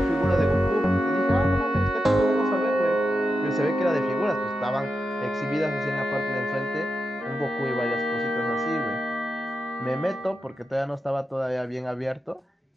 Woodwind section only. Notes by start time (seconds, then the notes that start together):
Already playing: C#3 A#3 F#4
2.05 C3 G#3
4.78 C#3 F4
7.20 D#3 A#3 G4